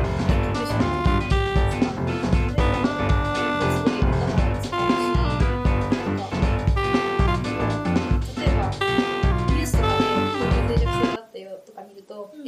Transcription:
0.03 F1, muted clean electric guitar stroke, open hi-hat
0.19 F#1, muted clean electric guitar stroke, snare, closed hi-hat
0.28 G1 B3 F4 A4, kick, closed hi-hat
0.54 D4, snare, closed hi-hat
0.70 A1, muted clean electric guitar stroke, closed hi-hat
0.80 D2 F4, muted clean electric guitar stroke, snare
0.95 muted clean electric guitar stroke
1.05 G2 F4, kick, closed hi-hat
1.20 B3 F4 B4, closed hi-hat
1.30 G4, muted clean electric guitar stroke, kick, closed hi-hat
1.46 G1, muted clean electric guitar stroke, closed hi-hat
1.56 G1, kick, closed hi-hat
1.71 B3 F4 A4, closed hi-hat
1.82 F1, snare
1.97 F1, muted clean electric guitar stroke
2.07 B3 F4 A4, open hi-hat
2.23 F#1, muted clean electric guitar stroke, snare, closed hi-hat
2.33 B3 F4 A4, kick, closed hi-hat
2.48 muted clean electric guitar stroke, closed hi-hat
2.58 G1 B3, muted clean electric guitar stroke, kick, snare, closed hi-hat
2.73 B3 F4 A4, closed hi-hat
2.84 G1 D4, muted clean electric guitar stroke, snare
2.99 G1 B3 F4 A4
3.09 D4, muted clean electric guitar stroke, kick, closed hi-hat
3.25 muted clean electric guitar stroke, closed hi-hat
3.35 B3 F4 A4, closed hi-hat
3.50 F1, muted clean electric guitar stroke
3.60 F1 B3 F4 B4, closed hi-hat
3.76 muted clean electric guitar stroke, closed hi-hat
3.86 B3 F4 B4, snare
4.02 F1, kick
4.12 F1, muted clean electric guitar stroke, open hi-hat
4.27 F#1, muted clean electric guitar stroke, snare, closed hi-hat
4.37 G1 B3 F4 A4, kick, closed hi-hat
4.53 muted clean electric guitar stroke, closed hi-hat
4.62 muted clean electric guitar stroke, snare, closed hi-hat
4.72 F4
4.78 B1 B3 F4 A4, closed hi-hat
4.88 B3 F4 A4, snare
5.04 closed hi-hat
5.14 B1, muted clean electric guitar stroke, kick, closed hi-hat
5.24 D4
5.30 muted clean electric guitar stroke, closed hi-hat
5.39 B3 F4 B4, kick, closed hi-hat
5.55 muted clean electric guitar stroke
5.65 G1 B3 F4 A4, kick, closed hi-hat
5.80 muted clean electric guitar stroke, closed hi-hat
5.90 B3 F4 A4, snare
6.06 G2
6.15 muted clean electric guitar stroke, open hi-hat
6.31 F#1 B3 F4 A4, snare, closed hi-hat
6.42 G1 B3 F4 A4, kick, closed hi-hat
6.57 muted clean electric guitar stroke, closed hi-hat
6.67 muted clean electric guitar stroke, kick, closed hi-hat
6.76 G4
6.83 B1 B3 F4 B4, closed hi-hat
6.93 B3 F4 A4, snare
7.19 B1, muted clean electric guitar stroke, kick, closed hi-hat
7.27 F4
7.34 muted clean electric guitar stroke, closed hi-hat
7.44 A1 B3 D4 F4 A4, closed hi-hat
7.59 A1, closed hi-hat
7.69 muted clean electric guitar stroke, closed hi-hat
7.85 F2 B3 F4 A4, closed hi-hat
7.95 B3 F4 A4, snare
8.11 kick, closed hi-hat
8.21 muted clean electric guitar stroke, open hi-hat
8.37 B3 F4 A4, snare, closed hi-hat
8.46 G1 B3 F4 A4, kick, closed hi-hat
8.62 muted clean electric guitar stroke, closed hi-hat
8.72 muted clean electric guitar stroke, closed hi-hat
8.81 G4
8.87 B1 B3 F4 A4, closed hi-hat
8.98 B3 F4 A4, snare
9.23 B1, muted clean electric guitar stroke, kick, closed hi-hat
9.31 F4
9.38 muted clean electric guitar stroke, closed hi-hat
9.48 B3 F4 B4, kick, closed hi-hat
9.64 muted clean electric guitar stroke, closed hi-hat
9.73 G1 B3 F4 A4, kick, closed hi-hat
9.82 A4
9.89 muted clean electric guitar stroke, closed hi-hat
10.00 B3 F4 A4, snare
10.15 G2, closed hi-hat
10.26 muted clean electric guitar stroke, open hi-hat
10.34 G4
10.41 F#1 B3 F4 A4, closed hi-hat
10.51 G1 B3 F4 A4, kick, closed hi-hat
10.67 muted clean electric guitar stroke, closed hi-hat
10.77 muted clean electric guitar stroke, kick, closed hi-hat
10.86 F4
10.92 B1 B3 F4 B4, closed hi-hat
11.03 B3 F4 A4, snare

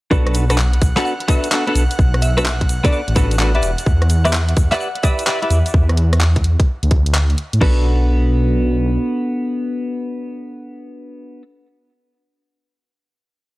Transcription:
0.11 B1 B3 D4 F#4 A4 B4 F#5, kick, shaker
0.27 cross-stick, closed hi-hat
0.34 open hi-hat, shaker
0.50 B3 D4 F#4 A4 B4, cross-stick, closed hi-hat, shaker
0.58 clap
0.73 closed hi-hat
0.82 B1, kick, open hi-hat, shaker
0.96 B3 D4 F#4 A4 B4 F#5, clap, closed hi-hat, shaker
1.05 F#5, shaker
1.20 closed hi-hat
1.28 B3 D4 F#4 A4 B4 E5, kick, open hi-hat, shaker
1.44 closed hi-hat, shaker
1.51 B3 D4 F#4 A4 B4, clap, shaker
1.67 B3 D4 F#4 A4 B4, closed hi-hat
1.75 B1, open hi-hat, shaker
1.91 closed hi-hat, shaker
1.99 B1, kick, shaker
2.14 cross-stick, closed hi-hat
2.22 E5, open hi-hat, shaker
2.37 B3 D4 F#4 A4 B4 E5, cross-stick, closed hi-hat, shaker
2.46 clap, shaker
2.61 kick, closed hi-hat
2.69 B1, open hi-hat, shaker
2.84 B3 D4 F#4 A4 B4 D5, kick, closed hi-hat, shaker
2.92 D5, shaker
3.08 A1, closed hi-hat
3.16 B3 D4 F#4 A4 B4, kick, open hi-hat, shaker
3.31 closed hi-hat, shaker
3.39 B3 D4 F#4 A4 B4, clap, shaker
3.55 E4 G4 B4 D5 E5, closed hi-hat
3.63 E1, open hi-hat, shaker
3.78 closed hi-hat, shaker
3.86 E2, kick
4.02 cross-stick, closed hi-hat
4.10 open hi-hat, shaker
4.25 E4 G4 B4 D5 E5, cross-stick, closed hi-hat, shaker
4.33 clap, shaker
4.49 closed hi-hat
4.57 E2, kick, open hi-hat, shaker
4.71 E4 G4 B4 D5 E5 F#5, clap, closed hi-hat, shaker
4.80 F#5, shaker
4.95 closed hi-hat
5.03 E4 G4 B4 D5 E5, kick, open hi-hat, shaker
5.18 closed hi-hat, shaker
5.27 E4 G4 B4 D5 E5, clap, shaker
5.42 E4 G4 B4 D5 E5, closed hi-hat
5.50 E2, open hi-hat, shaker
5.66 closed hi-hat, shaker
5.74 E2, kick
5.89 cross-stick, closed hi-hat
5.97 open hi-hat
6.13 cross-stick, closed hi-hat
6.21 clap
6.36 kick, closed hi-hat
6.44 E2, open hi-hat
6.60 kick, closed hi-hat
6.83 D2, closed hi-hat
6.91 kick, open hi-hat
7.06 closed hi-hat
7.15 clap
7.30 closed hi-hat
7.38 open hi-hat
7.53 A2, closed hi-hat
7.61 B1 B3 D4 F#4 A4 B4, kick, crash

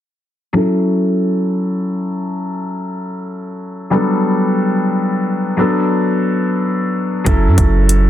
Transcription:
0.53 F#3 C#4 E4 A4
3.90 F#3 G3 B3 D4 A4
5.57 F#3 B3 D4 A4
7.24 F#1 F#3 C#4 E4 A4, kick, closed hi-hat
7.47 F#2
7.58 F#1, kick, closed hi-hat
7.89 closed hi-hat

